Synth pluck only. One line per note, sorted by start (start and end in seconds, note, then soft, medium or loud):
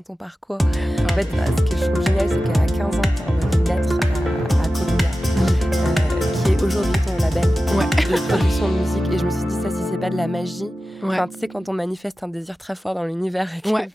0.60 0.72 D4 medium
1.57 1.70 A4 loud
1.82 1.94 C5 loud
1.95 2.01 F4 loud
2.06 2.19 D5 medium
2.20 2.30 F4 loud
2.31 2.43 A4 medium
2.55 2.67 D4 medium
3.53 3.65 A4 loud
3.77 3.89 C5 medium
3.91 3.97 F4 loud
4.02 4.14 D5 medium
4.15 4.25 F4 loud
4.26 4.38 A4 loud
4.51 4.63 D4 medium
5.48 5.60 A4 loud
5.72 5.84 C5 loud
5.85 5.92 F4 loud
5.97 6.09 D5 medium
6.10 6.20 F4 loud
6.21 6.33 A4 loud
6.45 6.57 D4 medium
7.43 7.55 A4 loud
7.67 7.79 A3 medium
7.80 7.91 D4 loud
7.92 8.04 A3 medium
8.05 8.15 F4 medium
8.16 8.28 D4 medium
8.29 8.39 A4 loud
8.40 8.63 D4 medium